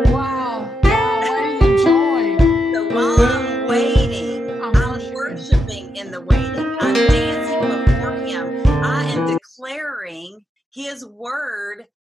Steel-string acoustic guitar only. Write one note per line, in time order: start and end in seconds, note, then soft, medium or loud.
0.07 0.79 C3 medium
0.07 2.90 C4 medium
0.84 1.57 C3 medium
0.84 1.60 A4 medium
1.61 2.35 C3 medium
1.61 1.86 G4 medium
1.86 2.39 E4 medium
2.40 3.13 C3 medium
2.40 2.92 E4 medium
2.90 3.21 A#3 soft
2.90 3.17 C4 medium
3.18 3.90 C3 medium
3.18 3.96 C4 loud
3.69 6.27 A#3 soft
3.96 4.68 C3 medium
4.48 6.31 C4 soft
4.76 5.48 C3 medium
5.54 6.25 C3 medium
6.30 7.03 C3 medium
6.30 6.57 C4 loud
6.57 6.82 D#4 medium
6.81 6.95 G3 soft
6.81 7.08 C4 medium
6.95 7.59 A#3 soft
7.08 7.81 C3 medium
7.08 7.61 D#4 medium
7.60 9.38 A#3 soft
7.60 9.38 C4 medium
7.88 8.60 C3 medium
8.66 9.15 D3 medium
9.16 9.38 E3 medium